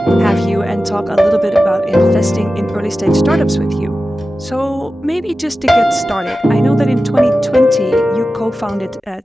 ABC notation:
X:1
M:4/4
L:1/8
Q:1/4=80
K:Fdor
V:1 name="Felt piano"
f3 d d c2 z | z6 z f- | f3 d c B2 z |]
V:2 name="Felt piano" clef=bass
[G,,F,B,]4- [G,,F,B,] [G,,F,B,] z2 | [F,,E,A,]3 z4 z | z [B,,D,A,] z6 |]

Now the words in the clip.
have you and talk a little bit about investing in early stage startups with you. So, maybe just to get started, I know that in 2020 you co founded uh,